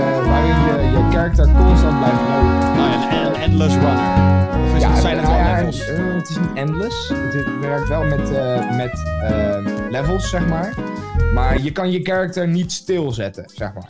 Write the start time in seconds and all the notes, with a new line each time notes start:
Already playing: E4 G#4
0.17 F#4
0.21 A#3 E4 A#4
0.26 C#2 A#4
0.59 E3 F#3 A#3 C#4 E4
0.79 F#1 D#4 F#4
0.95 G#1 E3 F#3 A#3 C#4 E4
0.99 E4
1.17 A#1
1.33 B1
1.45 D#4 F#4
1.53 A#3 C#4 F#4
1.69 D#3 F#3 A#3 B3 D#4
2.06 D#3 F#3 A#3 B3 D#4
2.41 E2
2.74 E3 G#3 B3 D#4 E4
3.11 E3 G#3 B3 D#4 E4
3.30 D#4 F#4
3.47 F#2
3.67 F#3 C#4 F#4
3.80 C#3 F#3 B3 C#4 F#4
4.16 F#2 C#3 F#3 A#3 C#4 F#4
4.51 B1 D#3 B3 D#4
4.88 D#3 F#3 A#3 B3 D#4
5.23 A#1 D#3 F#3 A#3 B3 D#4
5.43 G#1 B4
5.59 G#1 D#5
5.72 D#5
5.80 C#5
5.98 F#3 G#3 B3 D#4
6.35 F#3 G#3 B3 D#4 B4
6.54 G#4
6.72 D#2 A#4
7.02 B4
7.09 G3 A#3 C#4 D#4 C#5
7.46 G3 A#3 C#4 D#4
7.65 A#4
7.81 G#1 B4
8.01 C#5
8.18 F#3 G#3 B3 D#4
8.37 D#5
8.53 F#3 G#3 B3 D#4 F#5
8.60 G#5
8.68 F#5
8.84 E5
8.92 D#2 D#5
8.97 D#5
9.05 D#5
9.20 F#5
9.29 G#3 A#3 C#4 D#4 E5
9.49 D#5
9.66 G#3 A#3 C#4 D#4 C#5
9.86 B4
10.03 G#1 D#5
10.23 C#5
10.40 F#3 G#3 B3 D#4
10.61 C#5
10.77 F#3 G#3 B3 D#4 B4
10.99 G#4
11.15 E1 A#4
11.45 B4
11.50 E3 G#3 B3 D#4 C#5